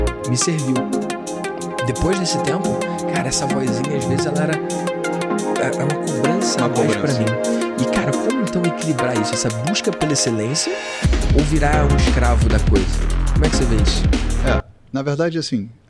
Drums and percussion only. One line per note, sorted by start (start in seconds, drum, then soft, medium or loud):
0.07 kick loud
0.07 closed hi-hat medium
0.24 closed hi-hat medium
0.24 cabasa medium
0.41 kick loud
0.41 closed hi-hat medium
0.59 open hi-hat medium
0.59 cabasa medium
0.67 cabasa soft
0.76 kick loud
0.76 closed hi-hat medium
0.93 closed hi-hat medium
0.93 cabasa medium
1.01 cabasa soft
1.10 kick loud
1.10 closed hi-hat medium
1.27 open hi-hat medium
1.27 cabasa medium
1.44 kick medium
1.44 closed hi-hat medium
1.61 closed hi-hat medium
1.61 cabasa medium
1.78 kick loud
1.78 closed hi-hat medium
1.96 open hi-hat medium
1.96 cabasa medium
2.04 cabasa soft
2.13 kick medium
2.13 closed hi-hat medium
2.30 closed hi-hat medium
2.30 cabasa medium
2.38 cabasa soft
2.47 kick loud
2.47 closed hi-hat medium
2.64 open hi-hat medium
2.64 cabasa medium
2.81 kick medium
2.81 closed hi-hat medium
2.99 closed hi-hat medium
2.99 cabasa medium
3.16 kick loud
3.16 closed hi-hat medium
3.33 open hi-hat medium
3.33 cabasa medium
3.41 cabasa soft
3.50 kick medium
3.50 closed hi-hat medium
3.67 closed hi-hat medium
3.67 cabasa medium
3.76 cabasa soft
3.84 kick loud
3.84 closed hi-hat medium
4.01 open hi-hat medium
4.01 cabasa medium
4.19 kick loud
4.19 closed hi-hat medium
4.36 closed hi-hat medium
4.36 cabasa medium
4.53 kick loud
4.53 closed hi-hat medium
4.70 open hi-hat medium
4.70 cabasa medium
4.79 cabasa soft
4.87 kick loud
4.87 closed hi-hat medium
5.04 closed hi-hat medium
5.04 cabasa medium
5.13 cabasa soft
5.21 kick loud
5.21 closed hi-hat medium
5.39 open hi-hat medium
5.39 cabasa medium
5.56 kick loud
5.56 closed hi-hat medium
5.73 closed hi-hat medium
5.73 cabasa medium
5.90 kick loud
5.90 closed hi-hat medium
6.07 open hi-hat medium
6.07 cabasa medium
6.16 cabasa soft
6.24 kick loud
6.24 closed hi-hat medium
6.41 closed hi-hat medium
6.41 cabasa medium
6.50 cabasa soft
6.59 kick loud
6.59 closed hi-hat medium
6.76 open hi-hat medium
6.76 cabasa medium
6.93 kick loud
6.93 closed hi-hat medium
7.10 closed hi-hat medium
7.10 cabasa medium
7.27 kick loud
7.27 closed hi-hat medium
7.44 open hi-hat medium
7.44 cabasa medium
7.53 cabasa soft
7.61 kick loud
7.61 closed hi-hat medium
7.79 closed hi-hat medium
7.79 cabasa medium
7.87 cabasa soft
7.96 kick loud
7.96 closed hi-hat medium
8.13 open hi-hat medium
8.13 cabasa medium
8.30 kick loud
8.30 closed hi-hat loud
8.47 kick loud
8.47 closed hi-hat medium
8.47 cabasa medium
8.64 kick loud
8.64 closed hi-hat medium
8.81 kick loud
8.81 open hi-hat medium
8.81 cabasa medium
8.90 cabasa soft
8.99 kick loud
8.99 closed hi-hat medium
9.16 kick loud
9.16 closed hi-hat medium
9.16 cabasa medium
9.24 cabasa soft
9.33 kick loud
9.33 closed hi-hat loud
9.50 kick loud
9.50 open hi-hat medium
9.50 cabasa medium
9.67 kick loud
9.67 closed hi-hat loud
9.76 kick medium
9.84 kick loud
9.84 closed hi-hat medium
9.84 cabasa medium
9.93 kick medium
10.01 kick loud
10.01 closed hi-hat medium
10.01 cabasa soft
10.10 kick medium
10.19 kick loud
10.19 open hi-hat medium
10.19 cabasa medium
10.27 kick medium
10.27 cabasa soft
11.04 kick loud
11.04 closed hi-hat loud
11.04 closed hi-hat medium
11.04 crash loud
11.12 snare soft
11.12 snare medium
11.21 snare medium
11.21 closed hi-hat medium
11.21 cabasa medium
11.30 kick loud
11.38 snare loud
11.38 closed hi-hat medium
11.47 snare medium
11.56 closed hi-hat medium
11.56 open hi-hat medium
11.56 cabasa medium
11.64 snare soft
11.64 cabasa soft
11.73 closed hi-hat loud
11.90 kick medium
11.90 closed hi-hat medium
11.90 cabasa medium
11.99 kick loud
11.99 cabasa soft
12.07 snare loud
12.07 closed hi-hat loud
12.07 closed hi-hat medium
12.16 snare soft
12.24 snare medium
12.24 closed hi-hat medium
12.24 open hi-hat medium
12.24 cabasa medium
12.41 kick loud
12.41 closed hi-hat medium
12.50 snare soft
12.50 snare medium
12.58 snare soft
12.58 closed hi-hat medium
12.58 cabasa medium
12.67 kick loud
12.75 snare loud
12.75 closed hi-hat medium
12.85 closed hi-hat soft
12.93 closed hi-hat medium
12.93 open hi-hat medium
12.93 cabasa medium
13.01 snare soft
13.01 cabasa soft
13.10 closed hi-hat medium
13.19 closed hi-hat soft
13.26 closed hi-hat medium
13.26 cabasa medium
13.36 kick loud
13.36 cabasa soft
13.44 snare loud
13.44 closed hi-hat medium
13.44 closed hi-hat loud
13.53 kick medium
13.53 snare soft
13.61 snare soft
13.61 closed hi-hat medium
13.61 open hi-hat medium
13.61 cabasa medium
13.79 kick loud
13.79 closed hi-hat loud
13.79 closed hi-hat medium
13.87 snare soft
13.87 snare medium
13.96 snare medium
13.96 closed hi-hat medium
13.96 cabasa medium
14.04 kick loud
14.13 snare loud
14.13 closed hi-hat medium
14.21 snare medium
14.30 closed hi-hat medium
14.30 open hi-hat medium
14.30 cabasa medium
14.39 snare soft
14.39 cabasa soft
14.47 closed hi-hat medium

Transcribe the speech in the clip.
me serviu. Depois desse tempo, cara, essa vozinha às vezes ela era era uma cobrança Uma a mais para mim. E cara, como então equilibrar isso? Essa busca pela excelência ou virar um escravo da coisa? Como é que você vê isso? É, na verdade, assim,